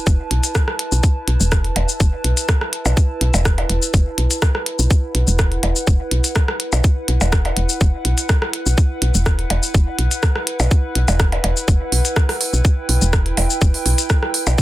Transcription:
0.00 14.61 E4 medium
0.00 14.61 B4 medium
0.00 4.68 A5 medium
0.07 0.15 E1 loud
0.07 kick loud
0.07 shaker soft
0.31 0.40 B1 medium
0.31 closed hi-hat medium
0.44 closed hi-hat soft
0.44 shaker medium
0.55 kick loud
0.55 cross-stick medium
0.55 shaker soft
0.68 cross-stick medium
0.79 closed hi-hat medium
0.92 1.00 B1 loud
0.92 shaker medium
1.03 kick loud
1.03 shaker soft
1.28 1.36 B1 medium
1.28 closed hi-hat medium
1.40 1.70 E1 loud
1.40 shaker medium
1.52 kick loud
1.52 cross-stick medium
1.52 shaker soft
1.64 closed hi-hat soft
1.76 1.85 E1 medium
1.76 closed hi-hat medium
1.76 percussion blips medium
1.89 shaker medium
2.00 2.09 E1 loud
2.00 kick loud
2.00 shaker soft
2.24 2.33 B1 medium
2.24 closed hi-hat medium
2.37 closed hi-hat soft
2.37 shaker medium
2.49 kick loud
2.49 cross-stick loud
2.49 shaker soft
2.61 cross-stick medium
2.73 closed hi-hat medium
2.85 2.93 B1 medium
2.85 percussion blips medium
2.85 shaker medium
2.97 kick loud
2.97 shaker soft
3.21 3.30 B1 medium
3.21 closed hi-hat medium
3.34 3.64 E1 loud
3.34 percussion blips medium
3.34 shaker medium
3.45 kick loud
3.45 cross-stick medium
3.45 shaker soft
3.58 closed hi-hat soft
3.58 percussion blips medium
3.70 3.78 E1 medium
3.70 closed hi-hat medium
3.82 shaker medium
3.94 4.02 E1 loud
3.94 kick loud
3.94 shaker soft
4.18 4.27 B1 medium
4.18 closed hi-hat medium
4.31 closed hi-hat soft
4.31 shaker medium
4.42 kick loud
4.42 cross-stick loud
4.42 shaker soft
4.55 cross-stick medium
4.65 12.42 F#5 medium
4.65 closed hi-hat medium
4.79 4.87 B1 medium
4.79 shaker medium
4.91 kick loud
4.91 shaker soft
5.15 5.23 B1 medium
5.15 closed hi-hat loud
5.27 5.57 E1 loud
5.27 shaker medium
5.39 kick loud
5.39 cross-stick loud
5.39 shaker soft
5.52 closed hi-hat soft
5.63 5.72 E1 medium
5.63 closed hi-hat medium
5.63 percussion blips medium
5.76 shaker medium
5.87 5.96 E1 loud
5.87 kick loud
5.87 shaker soft
6.11 6.20 B1 medium
6.11 closed hi-hat loud
6.24 closed hi-hat soft
6.24 shaker medium
6.36 kick loud
6.36 cross-stick loud
6.36 shaker soft
6.48 cross-stick medium
6.60 closed hi-hat loud
6.72 6.80 B1 loud
6.72 percussion blips medium
6.72 shaker medium
6.84 kick loud
6.84 shaker soft
7.08 7.17 B1 medium
7.08 closed hi-hat loud
7.21 7.51 E1 loud
7.21 percussion blips medium
7.21 shaker medium
7.32 kick loud
7.32 cross-stick loud
7.32 shaker soft
7.45 closed hi-hat soft
7.45 percussion blips medium
7.57 7.65 E1 medium
7.57 closed hi-hat medium
7.69 shaker medium
7.81 7.90 E1 loud
7.81 kick loud
7.81 shaker soft
8.05 8.14 B1 medium
8.05 closed hi-hat loud
8.18 closed hi-hat soft
8.18 shaker medium
8.29 kick loud
8.29 cross-stick loud
8.29 shaker soft
8.42 cross-stick medium
8.53 closed hi-hat loud
8.66 8.74 B1 medium
8.66 shaker medium
8.78 kick loud
8.78 shaker soft
9.02 9.11 B1 medium
9.02 closed hi-hat loud
9.15 9.44 E1 loud
9.15 shaker medium
9.26 kick loud
9.26 cross-stick medium
9.26 shaker soft
9.39 closed hi-hat soft
9.50 9.59 E1 medium
9.50 closed hi-hat loud
9.50 percussion blips medium
9.63 shaker medium
9.74 9.83 E1 loud
9.74 kick loud
9.74 shaker soft
9.99 10.07 B1 medium
9.99 closed hi-hat medium
10.11 closed hi-hat soft
10.11 shaker medium
10.23 kick loud
10.23 cross-stick medium
10.23 shaker soft
10.36 cross-stick medium
10.47 closed hi-hat loud
10.60 10.68 B1 loud
10.60 percussion blips medium
10.60 shaker medium
10.71 kick loud
10.71 shaker soft
10.95 11.04 B1 medium
10.95 closed hi-hat loud
11.08 11.38 E1 loud
11.08 percussion blips medium
11.08 shaker medium
11.20 kick loud
11.20 cross-stick medium
11.20 shaker soft
11.32 closed hi-hat soft
11.32 percussion blips medium
11.44 11.52 E1 medium
11.44 closed hi-hat medium
11.44 percussion blips medium
11.57 shaker medium
11.68 11.77 E1 loud
11.68 kick loud
11.68 shaker soft
11.92 12.01 B1 medium
11.92 open hi-hat medium
12.05 closed hi-hat soft
12.05 shaker medium
12.16 kick loud
12.16 cross-stick medium
12.16 shaker soft
12.29 cross-stick medium
12.29 open hi-hat soft
12.39 14.61 G5 medium
12.39 open hi-hat medium
12.53 12.61 B1 medium
12.53 shaker medium
12.65 kick loud
12.65 shaker soft
12.89 12.98 B1 medium
12.89 open hi-hat medium
13.02 13.32 E1 loud
13.02 shaker medium
13.13 kick loud
13.13 cross-stick medium
13.13 shaker soft
13.26 closed hi-hat soft
13.37 13.46 E1 medium
13.37 open hi-hat medium
13.37 percussion blips medium
13.50 shaker medium
13.61 13.70 E1 loud
13.61 kick loud
13.61 shaker soft
13.74 open hi-hat soft
13.86 13.94 B1 medium
13.86 open hi-hat medium
13.98 closed hi-hat soft
13.98 shaker medium
14.10 kick loud
14.10 cross-stick medium
14.10 shaker soft
14.23 cross-stick medium
14.34 open hi-hat medium
14.47 14.55 B1 loud
14.47 percussion blips medium
14.47 shaker medium

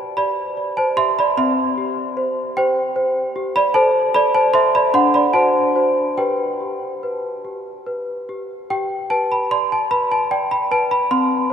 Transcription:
0.00 0.17 G4 medium
0.00 1.40 B4 medium
0.00 0.14 C5 medium
0.00 0.18 D5 medium
0.00 1.40 G5 medium
0.00 0.17 A5 medium
0.00 0.17 B5 medium
0.17 0.82 G4 soft
0.17 0.56 D5 medium
0.17 0.77 B5 loud
0.57 1.19 D5 medium
0.77 0.96 C5 medium
0.77 0.97 A5 medium
0.97 1.37 G4 medium
0.97 1.16 E5 medium
0.97 1.17 C6 loud
1.19 1.38 D5 medium
1.19 1.38 B5 loud
1.37 3.71 C4 medium
1.37 2.53 E5 medium
1.37 2.57 C6 loud
1.78 2.41 G4 medium
2.17 2.57 C5 medium
2.57 3.20 G4 medium
2.57 2.95 C5 medium
2.57 3.55 G5 loud
2.96 3.59 C5 medium
3.36 3.75 G4 medium
3.56 3.74 D5 medium
3.56 3.75 B5 loud
3.74 4.14 A4 medium
3.74 4.12 C5 medium
3.74 4.14 A5 loud
4.14 4.53 A4 medium
4.14 4.33 D5 loud
4.14 4.34 B5 loud
4.35 4.53 C5 medium
4.35 4.54 A5 loud
4.54 4.90 A4 medium
4.54 4.90 C5 medium
4.54 4.73 E5 loud
4.54 4.74 C6 loud
4.75 4.94 D5 medium
4.75 4.95 B5 loud
4.94 6.14 D4 medium
4.94 5.13 F#5 medium
4.94 5.14 C6 loud
5.14 5.34 D5 medium
5.14 5.35 B5 loud
5.33 5.74 F#4 medium
5.33 5.75 C5 medium
5.33 6.17 A5 loud
5.75 6.14 F#4 medium
5.75 6.14 C5 medium
6.18 6.59 G4 medium
6.18 7.02 B4 medium
6.18 7.45 G5 medium
6.60 7.28 G4 soft
7.03 7.70 B4 soft
7.45 8.12 G4 soft
7.86 8.54 B4 soft
8.29 8.69 G4 soft
8.70 11.06 G4 medium
8.70 9.11 G5 loud
9.10 9.75 B4 medium
9.10 9.31 A5 loud
9.32 9.51 B5 medium
9.51 10.15 D5 medium
9.51 9.71 C6 loud
9.72 9.91 A5 medium
9.91 10.54 B4 soft
9.91 10.11 B5 loud
10.12 10.31 A5 medium
10.31 10.95 D5 medium
10.31 10.51 G5 loud
10.51 10.71 B5 loud
10.71 11.11 B4 medium
10.71 10.91 A5 loud
10.91 11.11 B5 loud
11.11 11.53 C4 medium
11.11 11.53 C6 loud

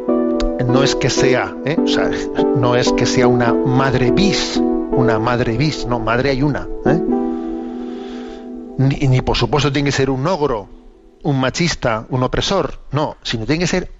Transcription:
0.08 0.54 B3 medium
0.08 0.54 E4 medium
0.08 0.54 F#4 medium
0.08 0.54 D5 loud
0.68 1.06 B3 medium
0.68 1.06 E4 medium
0.68 1.06 F#4 medium
0.68 1.06 B4 loud
1.17 1.29 B3 medium
1.17 1.29 E4 medium
1.17 1.29 F#4 medium
1.17 1.29 B4 loud
1.77 2.24 B3 loud
1.77 2.24 D4 medium
1.77 2.24 G4 medium
1.77 2.24 A4 loud
2.38 2.75 B3 loud
2.38 2.75 D4 medium
2.38 2.75 G4 medium
2.38 2.75 A4 loud
2.86 3.21 B3 loud
2.86 3.23 D4 medium
2.86 3.23 G4 medium
2.86 3.23 B4 loud
3.23 3.41 B3 loud
3.23 3.41 E4 medium
3.23 3.41 F#4 loud
3.47 3.93 B3 loud
3.47 3.93 E4 medium
3.47 3.93 A4 loud
4.07 4.44 B3 medium
4.07 4.44 E4 medium
4.07 4.45 F#4 medium
4.56 4.83 B3 medium
4.56 4.84 E4 medium
4.56 4.84 F#4 medium
4.92 5.01 B3 medium
4.92 5.01 E4 medium
4.92 5.02 A4 medium
5.04 5.16 B3 medium
5.04 5.16 E4 medium
5.04 5.16 A4 medium
6.85 7.04 A3 medium
6.85 7.04 E4 medium
6.85 7.04 F#4 medium
7.08 11.44 B3 medium
7.08 11.46 E4 medium
7.08 11.48 G4 medium

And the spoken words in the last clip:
no es que sea ¿eh? o sea, no es que sea una madre bis una madre bis no madre hay una ¿eh? ni, ni por supuesto tiene que ser un ogro un machista, un opresor, no, sino tiene que ser